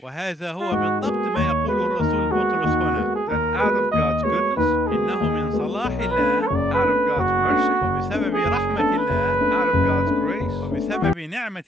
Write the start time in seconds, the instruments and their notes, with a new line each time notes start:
0.60 trumpet F4
0.72 grand piano G#2, trumpet F#4
1.00 grand piano G#3 A#3 B3 F#4, trumpet G4 G#4
1.35 grand piano D#2, trumpet C#5
1.67 grand piano G#3 A#3 B3 F#4, trumpet B4
1.99 grand piano D#2 D#3, trumpet A#4
2.31 grand piano G#3 A#3 B3 F#4, trumpet F#4
2.64 grand piano D#2 D#3
2.97 grand piano G#3 A#3 B3 F#4
3.15 trumpet G#4
3.28 grand piano D#2, trumpet A#4
3.58 trumpet B4
3.63 grand piano G#3 A#3 B3 F#4
3.92 grand piano D#2, trumpet D#5
4.23 grand piano G#3 A#3 B3 F#4, trumpet C#5
4.56 grand piano D#2 D#3, trumpet B4
4.87 trumpet G#4
4.91 grand piano G#3 A#3 B3 F#4
5.21 grand piano D#2
5.53 grand piano G#3 A#3 B3 F#4
5.84 grand piano B1
5.98 trumpet A#4
6.11 trumpet B4
6.16 grand piano A3 B3 C#4 D4
6.41 trumpet A4
6.47 grand piano F#1 F#2, trumpet C#5
6.55 trumpet D5
6.74 trumpet B4
6.82 grand piano A3 B3 C#4 D4
7.17 grand piano F#1, trumpet F#4
7.49 grand piano A3 B3 C#4 D4
7.81 grand piano F#1
8.14 grand piano A3 B3 C#4 D4
8.34 trumpet G#4
8.45 grand piano F#1
8.78 grand piano A3 B3 C#4 D4, trumpet A4
8.97 trumpet B4
9.10 grand piano F#1
9.40 grand piano A3 B3 C#4 D4
9.73 grand piano F#1 F#2
10.06 grand piano A3 B3 C#4 D4
10.40 grand piano F#1
10.71 grand piano A3 B3 C#4 D4
10.91 trumpet F#4
11.02 grand piano E2 E3, trumpet G4